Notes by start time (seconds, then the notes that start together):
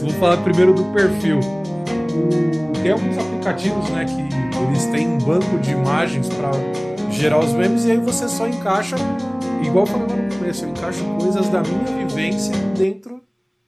Already playing: D#3
0.08 G#1 G#2 G3 C4 D#4, kick, closed hi-hat, shaker
0.31 G#3, cross-stick, closed hi-hat, shaker
0.53 C4 D#4, closed hi-hat, shaker
0.76 kick, closed hi-hat, shaker
0.98 D#2 D#3 G#3, kick, cross-stick, closed hi-hat, shaker
1.20 G3 C4 D#4, closed hi-hat, shaker
1.41 closed hi-hat, shaker
1.64 F3, kick, closed hi-hat, shaker
1.86 D#2 D#3 A#3 C#4 F#4, kick, cross-stick, closed hi-hat, shaker
2.09 D#3, closed hi-hat, shaker
2.31 A#3 C#4 F#4, closed hi-hat, shaker
2.52 D#3, kick, closed hi-hat, shaker
2.74 G#1 G#2 F#3 C4 D#4, kick, cross-stick, closed hi-hat, shaker
2.97 F#3 C4 D#4, closed hi-hat, shaker
3.19 cross-stick, closed hi-hat, shaker
3.42 F3, kick, closed hi-hat, shaker
3.63 C#2 C#3 F3 G#3 C4 D#4, kick, closed hi-hat, shaker
3.85 C4, cross-stick, closed hi-hat, shaker
4.07 closed hi-hat, shaker
4.30 F3 C4 D#4, kick, closed hi-hat, shaker
4.52 G#1 G#2 C4, kick, cross-stick, closed hi-hat, shaker
4.74 F3 A#3 C4 D#4, closed hi-hat, shaker
4.97 closed hi-hat, shaker
5.19 G#3, kick, closed hi-hat, shaker
5.41 C2 C3 F#3 A#3 D#4, kick, cross-stick, closed hi-hat, shaker
5.63 F#3, closed hi-hat, shaker
5.85 F#3 A#3 D#4, closed hi-hat, shaker
6.07 F#3, kick, closed hi-hat, shaker
6.30 B1 B2 D#3 A3 C#4, kick, cross-stick, closed hi-hat, shaker
6.52 D#3 A3 C#4, closed hi-hat, shaker
6.74 cross-stick, closed hi-hat, shaker
6.97 F3 G#3 C#4, kick, closed hi-hat, shaker
7.19 A#1 A#2 A#3, kick, closed hi-hat, shaker
7.41 cross-stick, closed hi-hat, shaker
7.63 F3 G#3 C#4, closed hi-hat, shaker
7.86 kick, closed hi-hat, shaker
8.08 F2 C#4, kick, cross-stick, closed hi-hat, shaker
8.30 F3 G#3 C#4, closed hi-hat, shaker
8.52 closed hi-hat, shaker
8.75 kick, closed hi-hat, shaker
8.96 G1 G2 F3 A#3 C#4, kick, cross-stick, closed hi-hat, shaker
9.19 C4, closed hi-hat, shaker
9.41 F3 A#3 C#4, closed hi-hat, shaker
9.63 A#3, kick, closed hi-hat, shaker
9.85 C2 C3 G3 G#3 A#3 E4, kick, cross-stick, closed hi-hat, shaker
10.08 G3 A#3 E4, closed hi-hat, shaker
10.30 cross-stick, closed hi-hat, shaker
10.53 F3, kick, closed hi-hat, shaker
10.75 F2 D#3 G#3 C4, kick, closed hi-hat, shaker
10.97 G#3, cross-stick, closed hi-hat, shaker
11.19 closed hi-hat, shaker
11.42 D#3 G#3 C4, kick, closed hi-hat, shaker
11.64 C2 C3 C4, kick, cross-stick, closed hi-hat, shaker
11.85 D#3 G#3 C4, closed hi-hat, shaker
12.09 G#3, closed hi-hat, shaker
12.31 kick, closed hi-hat, shaker
12.52 G2 F3 G3 A#3 C#4, kick, cross-stick, closed hi-hat, shaker
12.75 F3, closed hi-hat, shaker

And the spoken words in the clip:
Vou falar primeiro do perfil. O, tem alguns aplicativos, né, que eles têm um banco de imagens para gerar os memes e aí você só encaixa, igual eu falei lá no começo, eu encaixo coisas da minha vivência dentro,